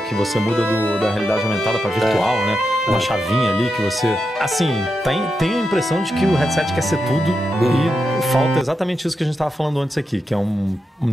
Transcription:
Already playing: viola E4, violin A4 A5
0.14 viola D4, violin B5
0.31 violin C6
0.48 viola E4, violin B4 E6
0.66 violin C5
0.84 violin D5
1.01 viola F#4, violin E5
1.18 viola G4, violin D5 D6
1.36 viola B4
1.53 viola G4, violin E5
1.88 viola A4, violin F#5 C6
2.23 viola B4, violin E5
2.41 violin D5
2.59 violin C5, viola C5
3.11 viola D5
3.28 violin B4 B5, viola D#5
3.63 viola B4, violin D#5
3.98 viola B4, violin F#5 A5
4.17 violin E5
4.34 violin D#5 G5
4.51 viola A4, violin F#5
4.69 viola G4, violin E5
4.87 violin D5
5.04 viola F#4, violin C5
5.22 violin D5
5.39 viola E4, violin E5 B5
5.76 violin F#5
5.93 violin G5
6.11 cello E2, viola B3, violin E5 G5
6.29 viola C4
6.47 viola D4
6.64 cello F#2, viola E4
6.82 cello G2, viola D4, violin D5 B5
7.00 cello B2
7.17 cello G2, viola E4
7.52 cello A2, viola F#4, violin C5 A5
7.87 cello B2, viola E4, violin G5
8.05 viola D4
8.23 cello C3, viola C4

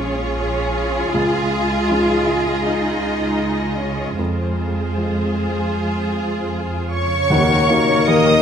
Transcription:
Already playing: double bass section A#1, felt piano A#1 G#3 C#4 F4, cello section C#4, viola section F4, violin section G#4 C#5
0.39 cello section C#4
1.14 double bass section C#2, felt piano C#2, cello section F4, violin section D#5
1.90 felt piano G#3 C#4 D#4
2.65 cello section D#4
3.79 cello section C#4
4.18 double bass section F2, felt piano F2, cello section G#3, viola section F4, violin section G#4 C5
4.98 felt piano G#3 F4
6.91 cello section C#3, violin section C#5 C#6, flute section C#5, oboe C#5
7.30 double bass section D#2, felt piano D#2 D#3, timpani D#3, french horn section D#3 A#3, viola section A#3 A#4, clarinet F#5
7.67 felt piano A#3 D#4 F#4, clarinet F5
8.07 felt piano D#2 D#3, cello section D#3, flute section D#5, violin section D#5 D#6, oboe D#5

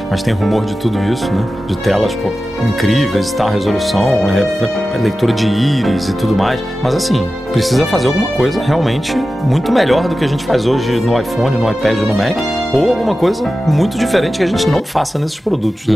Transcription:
Already playing: grand piano G1 G2 A#3 D4 G4 D5
0.40 grand piano A#3 D4 G4 A4
0.94 grand piano A#3 D4 G4 D5
1.21 grand piano F1 F2 A#3 C#4 F4 C5
1.77 violin section C#5
2.03 grand piano A#3 C#4 F4 C5, violin section A#4
2.58 grand piano A#3 C#4 F4 C#5, violin section C#5
3.12 grand piano A#3 C#4 F4 C5, violin section C5
3.67 grand piano D#2 D#3 G3 D#4 F4 A#4, violin section D#5
4.21 grand piano G3 D#4 F4 A4
4.28 grand piano A#4
4.75 grand piano G3 D#4 F4 A#4
5.29 grand piano G3 D#4 F4 A#4
5.83 grand piano F1 F2 A3 C4 F4 C5
6.12 violin section C5
6.37 grand piano A3 C4 F4 C5, violin section A4
6.91 grand piano A3 C4 F4 C5, violin section C5
7.46 grand piano A3 C4 F4 C5, violin section C5
7.72 grand piano G1 G2 A#3 D4 G4 D5, violin section D5
8.02 violin section D5
8.54 grand piano A#3 D4 G4 D5
9.08 grand piano A#3 D4 G4 C5
9.64 grand piano A#3 D4 G4 A4
9.90 grand piano F1 F2 A#3 C#4 F4 C5
10.47 violin section C5
10.72 grand piano A#3 C#4 F4 A5, violin section A#4
11.27 grand piano A#3 C#4 F4 C5, violin section C5
11.81 grand piano A#3 C#4 F4 C5, violin section C#5
12.09 violin section D#5
12.16 violin section F5
12.23 violin section D#5
12.35 grand piano D#2 D#3 A#3 F4 G4 D#5, violin section F5
12.89 grand piano A#3 F4 G4 C5
13.44 grand piano C2 C3 C4 E4 G4 E5
13.98 grand piano C4 E4 G4 E5
14.53 grand piano F1 F2 C4 F4 A4 F5, violin section A4

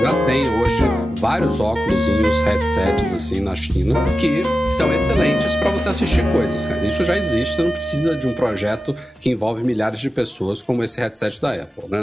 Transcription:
Already playing: upright bass D#2
0.07 upright piano F3 A#3 D#4 G#4 C#5, soprano saxophone C5, closed hi-hat
0.31 open hi-hat
0.43 soprano saxophone A#4, closed hi-hat
0.65 upright bass A#2, soprano saxophone A#4
0.79 upright bass D#2, upright piano F#3 C4 F4 A#4 D#5, open hi-hat
1.16 closed hi-hat
1.39 upright piano D#3 G#3 C#4 F#4 C5
1.53 open hi-hat
1.76 soprano saxophone A#4
1.89 upright bass D#2, soprano saxophone C#5, open hi-hat
2.23 soprano saxophone C5, closed hi-hat
2.48 open hi-hat
2.61 soprano saxophone A#4, closed hi-hat
2.84 upright piano G#3 C#4 F#4 C5 F5, soprano saxophone G#4
2.97 upright bass D#2, open hi-hat
3.34 closed hi-hat
3.70 upright bass C#2, open hi-hat
3.93 upright piano F#3 C4 F4 A#4 D#5, soprano saxophone A#4
4.06 upright bass D#2, soprano saxophone C#5, open hi-hat
4.42 soprano saxophone C5, snare, closed hi-hat
4.66 kick, open hi-hat
4.79 upright piano C3 F#3 F4 A#4 D#5, soprano saxophone C#5, closed hi-hat
5.01 upright bass C#2, open hi-hat
5.14 upright bass D#2, upright piano D#3 G#3, soprano saxophone D#5, open hi-hat
5.18 upright piano C#4 F#4 C5
5.28 snare
5.40 snare
5.64 snare
5.77 snare
5.89 snare
6.00 upright piano D#2, snare
6.06 upright piano D#3
6.11 upright bass D#2, upright piano F#3, soprano saxophone D#5, kick, crash
6.16 upright piano F4
6.20 upright piano G#4
6.25 upright piano C#5

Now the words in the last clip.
Já tem hoje vários óculosinhos, headsets assim na China, que são excelentes para você assistir coisas, cara. Isso já existe, você não precisa de um projeto que envolve milhares de pessoas como esse headset da Apple, né?